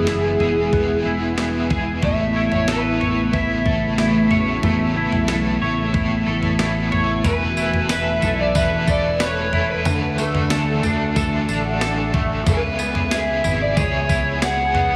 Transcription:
Already playing: F#1 E3 G#3 B3 E4 G#4
0.06 G#3 B3 E4, snare
0.11 G#4
0.38 E1 E4 G#4, floor tom
0.43 B3
0.72 E3 G#3 B3 E4 G#4, kick, floor tom
1.04 E1 E4 G#4
1.09 B3
1.36 G#3 B3 E4, snare
1.41 G#4
1.69 E4 G#4, kick, floor tom
1.74 B3
2.02 A1 C#3 E3 A3 B3 E4 A4 C#5 E5, kick, floor tom
2.34 A4 C#5
2.39 E4
2.52 A1 C#5, floor tom
2.67 B3 E4 A4 B4, snare
2.72 C#5
3.00 A4 C#5, floor tom
3.04 E4
3.33 A3 B3 E4 A4 C#5 E5, kick, floor tom
3.65 A4 C#5, kick
3.70 E4
3.98 B3 E4 A4, snare
4.03 C#5
4.22 C#4
4.27 E4 C#5, floor tom
4.32 E4 F#4 A4
4.62 A1 A3 B3 E4 A4 C#5, floor tom
4.96 E4 A4 C#5
5.01 E4
5.12 B1, floor tom
5.28 B3 E4 A4, snare
5.33 C#5
5.60 A1 A4 C#5
5.64 E4
5.93 A3 B3 E4 A4 C#5, kick, floor tom
6.26 A1 A4 C#5
6.30 E4
6.43 floor tom
6.59 B3 E4 A4, snare
6.64 C#5
6.91 A4 C#5, floor tom
6.96 E4
7.24 E1 E3 A3 E4 A4 B4 E5 B5, kick, floor tom, tambourine
7.50 F#4
7.57 E4 A4 B4, tambourine
7.61 E4
7.74 floor tom
7.89 E3 A3 E4 A4 B4 E5, snare, tambourine
8.22 B1 A4 B4, floor tom, tambourine
8.26 E4 D5
8.40 D5
8.54 E1 A3 E4 A4 E5, kick, floor tom, tambourine
8.59 B4
8.86 A4 B4 D5, kick, tambourine
8.90 E4
9.20 E3 A3 E4 A4 B4 C#5, snare, tambourine
9.52 A4 B4, floor tom
9.57 E4
9.71 B4
9.85 D2 D3 E3 A3 D4 A4 D5 D6, floor tom, tambourine
10.17 D4 A4, tambourine
10.22 A3
10.34 D2, floor tom
10.44 D5
10.50 D3 E3 A3 D4 A4, snare, tambourine
10.83 D2 D4 A4, floor tom, tambourine
10.87 A3
11.15 E3 A3 D4, kick, floor tom, tambourine
11.20 A4
11.48 A1 D4 A4, tambourine
11.53 A3
11.65 F#5
11.81 D3 E3 D4 A4, snare, tambourine
12.13 D4 A4, kick, floor tom
12.18 A3
12.46 C#2 C#3 G#3 B3 E4 G#4 B4 C#5 B5, kick, floor tom, tambourine
12.79 B3 E4 G#4, tambourine
12.84 B3
12.95 floor tom
13.11 C#3 G#3 B3 E4 G#4 E5, snare, tambourine
13.44 G#1 E4 G#4, floor tom, tambourine
13.49 B3
13.62 D5
13.76 C#2 G#3 B3 E4 C#5, kick, floor tom, tambourine
13.81 G#4
14.08 E4 G#4, kick, tambourine
14.13 B3
14.41 C#3 G#3 E4 G#4 F#5, snare, tambourine
14.73 E4 G#4, floor tom
14.77 B3

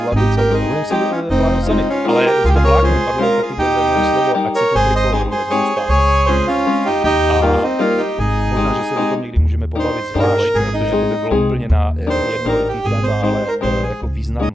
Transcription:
0.10 G#1 G#4
0.16 D#4 G4
0.37 G4 A#4
0.51 G#3 C4 D#4 G4 G#4
0.90 G#3 C4 D#4 G4
1.12 C#4 F4
1.29 F1 C4 D#4
1.62 G#3 F4
1.67 C4 D#4 F4
1.90 C#4 F4
2.05 G#3 C4 D#4 F4 A#4
2.26 G4 A#4
2.44 C#2 F4 G#4
2.49 G4
2.55 F4 G#4
2.64 A#4 C#5
2.82 G#3 C4 C#4 F4 G#4 C5
3.18 G#3 C4 C#4 F4 A#4
3.42 F4 G#4
3.52 G#4
3.57 D#2 D#4 G4
3.95 G3 A#3 D#4 G4
4.35 G3 A#3 D#4 G4
4.55 A#4 C#5
4.75 G#1 G#4 C5
4.96 C5 D#5
5.12 G#3 C4 D#4 G4 G#4 C5
5.31 G#4 C5
5.50 G#3 C4 D#4 G4 G#4 C#5
5.76 G#4 C5
5.88 C#2 G#4 C#5
6.26 G#3 C4 C#4 F4 G#4 C5
6.47 C#4 F4
6.66 G#3 C4 C#4 F4
6.85 D#4 G4
7.04 D#2 D#4 G4
7.41 G3 A#3 D#4 F4 G4
7.63 C4 D#4
7.79 G3 A#3 D#4 F4 G4
7.98 D#4 G4
8.18 G#1 D#4 G#4
8.57 G#3 C4 D#4 G4
8.96 G#3 C4 D#4 G4
9.36 D#2
9.75 A#3 D4 D#4 G4
9.79 C5
10.14 G2 A#3 D4 D#4 G4
10.19 A#4
10.54 G#1 G#4
10.74 D#4
10.92 G#3 C4 D#4 G#4
11.31 C2 G#3 C4 D#4 G#4
11.70 D#2
12.07 A#3 D4 D#4 G4 C5
12.45 A1 A#3 D4 D#4 G4 A#4
12.68 G4
12.85 G#1 G#4
13.03 C5
13.22 G#3 C4 D#4 G4 C5
13.48 A#4
13.61 A#1 G#3 C4 D#4 G4 C5
13.83 G#4
14.02 C#2
14.39 G#3 C#4 D#4 G#4 D#5

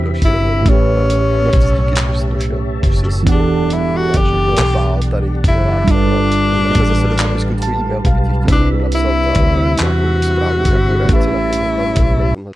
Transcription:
Already playing: E2 C3 C4 D4 E4 G4 B4 E5 B5
0.22 G1 E4, kick, closed hi-hat
0.61 A2 A3
0.66 A1 C#4 C#5 A5, kick, closed hi-hat
0.70 G4 B4
1.10 closed hi-hat
1.53 B1, kick, closed hi-hat
1.96 clap, closed hi-hat
2.41 closed hi-hat
2.83 F#1, kick, closed hi-hat
3.23 E3 B3 F#5, kick
3.27 E1 D4 D5 F#5, closed hi-hat
3.31 D4 G4 G#4
3.40 A4
3.70 E4, closed hi-hat
3.96 F#4
4.14 F#1 G4, kick, closed hi-hat
4.57 B1, clap, closed hi-hat
5.02 closed hi-hat
5.44 F#1 E4, kick, closed hi-hat
5.84 G3 D4, kick, closed hi-hat
5.88 G1 D4 F4 G4 A4 B4 F5 A5
5.95 B4
6.32 closed hi-hat
6.75 A1, kick, closed hi-hat
7.18 clap, closed hi-hat
7.62 A5, closed hi-hat
8.05 B1 F5, kick, closed hi-hat
8.45 C3 G3 C4 E5 B5, kick, closed hi-hat
8.49 C2 C4 D4
8.53 E4 B4
8.92 E4, closed hi-hat
9.35 D2, kick, closed hi-hat
9.78 E2, clap, closed hi-hat
9.82 F#4
10.22 closed hi-hat
10.65 G1, kick, closed hi-hat
11.05 A2 A3
11.09 A1 C#4 E4 C#5 A5, kick, closed hi-hat
11.13 G4 B4
11.53 closed hi-hat
11.96 B1, kick, closed hi-hat

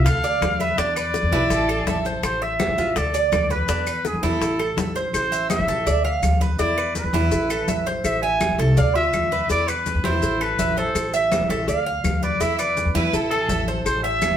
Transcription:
0.04 D2 A4 F5, high bongo, high conga, maracas
0.24 D5, high bongo, high conga, maracas
0.41 D2, high bongo, low bongo, high conga, claves, maracas
0.60 B4 E5, high bongo, high conga, maracas
0.77 E2 D4 D5, high bongo, high conga, maracas
0.96 B4 D5, high conga, claves, maracas
1.14 high bongo, high conga, maracas
1.23 E2
1.32 B1 E4 B4, high bongo, high conga, maracas
1.50 A1 A4, high bongo, high conga, maracas
1.69 A4, high bongo, high conga, claves
1.78 G#4
1.86 A1 A4 E5, high bongo, low bongo, high conga, maracas
2.05 C5, high bongo, high conga, maracas
2.23 A1 C5, high bongo, high conga, claves, maracas
2.42 E5, high bongo, high conga
2.59 high bongo, high conga, claves, maracas
2.68 A1
2.78 A1 F4, maracas
2.96 D2 A4 D5, high bongo, high conga, maracas
3.14 D5, high bongo, high conga, maracas
3.32 D2, high bongo, low bongo, high conga, claves, maracas
3.50 B4, high bongo, high conga, maracas
3.68 E2 D4, high bongo, high conga, maracas
3.86 B4, high conga, claves, maracas
4.05 G#4, high bongo, high conga, maracas
4.14 E2
4.23 E2 E4 A4, high bongo, high conga, maracas
4.41 A1, high bongo, high conga, maracas
4.59 A4, high bongo, high conga, claves
4.77 A1 E5, high bongo, low bongo, high conga, maracas
4.96 C5, high bongo, high conga, maracas
5.13 A1 C5, cowbell, high conga, claves, maracas
5.32 E5, high conga, maracas
5.50 E5, cowbell, high conga, claves, maracas
5.58 A1
5.67 A1 A4, cowbell, maracas
5.86 D2 D5, cowbell, high conga, maracas
6.05 F5, high conga
6.22 D2, cowbell, high conga, claves, maracas
6.41 B4, high conga, maracas
6.59 E2 E4 D5, cowbell, high conga, maracas
6.78 B4, claves
6.95 B4, cowbell, high conga, maracas
7.04 E2
7.13 E2 E4, high conga, maracas
7.31 A1, cowbell, high conga, maracas
7.50 A4, high conga, claves, maracas
7.68 A1 E5, cowbell, high conga, maracas
7.86 C5, cowbell, high conga, maracas
8.04 A1 E5, cowbell, claves, maracas
8.22 E5 G#5, high conga
8.40 cowbell, high conga, claves, maracas
8.50 A1
8.58 C2 A4, cowbell, maracas
8.77 D2 D5 F5, cowbell, high conga, maracas
8.95 F4 E5, high conga
9.13 D2, cowbell, high conga, claves, maracas
9.31 B4, high conga, maracas
9.49 E2 E4 D5, cowbell, high conga, maracas
9.68 B4, high conga, claves, maracas
9.86 cowbell, high conga, maracas
9.95 E2
10.04 E2 E4 C5, high conga, maracas
10.22 A1, cowbell, high conga, maracas
10.41 A4 B4, high conga, claves
10.59 A1 E5, cowbell, high conga, maracas
10.77 A4 C5, cowbell, high conga, maracas
10.95 A1, cowbell, high conga, claves, maracas
11.14 E5, high conga, maracas
11.32 cowbell, high conga, claves, maracas
11.40 A1
11.49 A1 A4 E5, cowbell, maracas
11.68 D2 D5 F5, cowbell, high conga, maracas
11.86 F5, high conga
12.04 D2, cowbell, high conga, claves, maracas
12.22 B4 D5, high conga, maracas
12.40 E2 E4 E5, cowbell, high conga, maracas
12.59 B4 D5, high conga, claves, maracas
12.77 cowbell, high conga, maracas
12.85 E2
12.95 E2 E4 B4, high conga, maracas
13.13 A1 A4, cowbell, high conga, maracas
13.31 A4, high conga, claves
13.40 G#4
13.49 A1 A4 E5, cowbell, high conga, maracas
13.68 C5, cowbell, high conga, maracas
13.85 A1 C5, cowbell, high conga, claves, maracas
14.04 E5, high conga
14.22 cowbell, high conga, claves, maracas
14.31 A1

